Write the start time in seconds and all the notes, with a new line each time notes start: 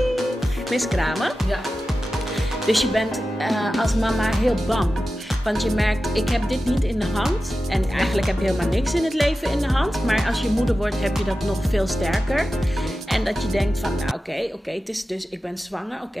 Already playing: A#2 C#4 F4 G#4 A#4 C#5, riser
0.19 A#2 C#4 F4 G#4 A#4 C#5, clap, open hi-hat
0.33 closed hi-hat
0.43 kick, clap, closed hi-hat
0.57 A#2 C#4 F4 G#4 A#4 C#5
0.67 clap, open hi-hat
0.81 A#2 C#4 F4 G#4 A#4 C#5, closed hi-hat
0.92 kick, clap, closed hi-hat
1.06 A#2 C#4 F4 G#4 A#4 D#5, high woodblock
1.16 clap, open hi-hat
1.30 closed hi-hat
1.41 kick, clap, closed hi-hat
1.65 C#4 F4 G#4 A#4 C#5, clap, open hi-hat, high woodblock
1.79 closed hi-hat
1.89 G#2 C4 D#4 G4 G#4 C5, kick, clap, closed hi-hat
2.03 clap
2.14 G#2 C4 D#4 G4 G#4 C5, kick, clap, open hi-hat, high woodblock
2.28 clap, closed hi-hat
2.38 kick, clap, closed hi-hat
2.52 G#2 C4 D#4 G4 G#4 D#5, clap, high woodblock
2.63 clap, open hi-hat
2.77 G#2 C4 D#4 G4 G#4 C5, clap, closed hi-hat
3.11 G#2 C4 D#4 G4 G#4 C5
3.50 snare
3.60 F3 C4 D#4 G4 G#4 D#5
3.74 snare
3.84 F1 F3 C4 D#4 F4 G#4 C5, kick, closed hi-hat, crash, shaker
3.99 shaker
4.09 F1 F3 C4 D#4 F4 G#4 C5, open hi-hat
4.23 closed hi-hat, shaker
4.33 kick, clap, closed hi-hat, shaker
4.47 F1 F3 C4 D#4 F4 G#4 C5, shaker
4.58 open hi-hat
4.71 F1 F3 C4 D#4 F4 G#4 C5, closed hi-hat, shaker
4.82 kick, closed hi-hat, shaker
4.96 F1 F3 C4 D#4 F4 G#4 D#5, high woodblock, shaker
5.07 open hi-hat
5.20 closed hi-hat, shaker
5.31 kick, clap, closed hi-hat, shaker
5.45 shaker
5.55 F1 F3 C4 D#4 F4 G#4 C5, open hi-hat, high woodblock
5.69 closed hi-hat, shaker
5.80 F1 F3 C4 D#4 F4 G#4 C5, kick, closed hi-hat, shaker
5.94 shaker
6.04 F1 F3 C4 D#4 F4 G#4 C5, open hi-hat, high woodblock
6.18 closed hi-hat, shaker
6.28 kick, clap, closed hi-hat, shaker
6.42 F1 F3 C4 D#4 F4 G#4 D#5, high woodblock, shaker
6.53 open hi-hat
6.67 F1 F3 C4 D#4 F4 G#4 C5, closed hi-hat, shaker
6.77 kick, closed hi-hat, shaker
6.92 shaker
7.02 F1 F3 C4 D#4 F4 G#4 C5, open hi-hat
7.16 closed hi-hat, shaker
7.26 kick, clap, closed hi-hat, shaker
7.41 shaker
7.50 F1 C4 D#4 F4 G#4 D#5, open hi-hat
7.64 closed hi-hat, shaker
7.75 A#1 A#2 C#4 F4 G#4 A#4 C#5, kick, closed hi-hat, shaker
7.89 shaker
7.99 A#1 A#2 C#4 F4 G#4 A#4 C#5, open hi-hat
8.13 closed hi-hat, shaker
8.24 kick, clap, closed hi-hat, shaker
8.37 A#1 A#2 C#4 F4 G#4 A#4 C#5, shaker
8.48 open hi-hat
8.62 A#1 A#2 C#4 F4 G#4 A#4 C#5, closed hi-hat, shaker
8.72 kick, closed hi-hat, shaker
8.86 A#1 A#2 C#4 F4 G#4 A#4 D#5, high woodblock, shaker
8.97 open hi-hat
9.11 closed hi-hat, shaker
9.21 kick, clap, closed hi-hat, shaker
9.36 shaker
9.45 A#1 C#4 F4 G#4 A#4 C#5, open hi-hat, high woodblock
9.59 closed hi-hat, shaker
9.70 G#1 G#2 C4 D#4 G4 G#4 C5, kick, closed hi-hat, shaker
9.84 shaker
9.94 G#1 G#2 C4 D#4 G4 G#4 C5, open hi-hat, high woodblock
10.08 closed hi-hat, shaker
10.19 kick, clap, closed hi-hat, shaker
10.32 G#1 G#2 C4 D#4 G4 G#4 D#5, clap, high woodblock, shaker
10.43 open hi-hat
10.57 G#1 G#2 C4 D#4 G4 G#4 C5, closed hi-hat, shaker
10.67 kick, closed hi-hat, shaker
10.82 shaker
10.92 G#1 G#2 C4 D#4 G4 G#4 C5, open hi-hat
11.06 closed hi-hat, shaker
11.16 kick, clap, closed hi-hat, shaker
11.30 high woodblock, shaker
11.41 G#1 F3 C4 D#4 G4 G#4 D#5, open hi-hat
11.55 closed hi-hat, shaker
11.65 F1 F3 C4 D#4 F4 G#4 C5, kick, closed hi-hat, shaker
11.80 shaker
11.89 F1 F3 C4 D#4 F4 G#4 C5, open hi-hat
12.03 closed hi-hat, shaker
12.14 kick, clap, closed hi-hat, shaker
12.28 F1 F3 C4 D#4 F4 G#4 C5, shaker
12.38 open hi-hat
12.52 F1 F3 C4 D#4 F4 G#4 C5, closed hi-hat, shaker
12.63 kick, closed hi-hat, shaker
12.76 F1 F3 C4 D#4 F4 G#4 D#5, high woodblock, shaker
12.87 open hi-hat
13.01 closed hi-hat, shaker
13.11 kick, clap, closed hi-hat, shaker
13.26 shaker
13.36 F1 F3 C4 D#4 F4 G#4 C5, open hi-hat, high woodblock
13.50 closed hi-hat, shaker
13.60 F1 F3 C4 D#4 F4 G#4 C5, kick, closed hi-hat, shaker
13.75 shaker
13.84 F1 F3 C4 D#4 F4 G#4 C5, open hi-hat, high woodblock
13.99 closed hi-hat, shaker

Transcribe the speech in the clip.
Miskramen. Ja, Dus je bent eh, als mama heel bang. Want je merkt, ik heb dit niet in de hand. En eigenlijk heb je helemaal niks in het leven in de hand. Maar Klopt. als je moeder wordt, heb je dat nog veel sterker. klopt. En dat je denkt van, nou oké, oké, het is dus, ik ben zwanger, oké,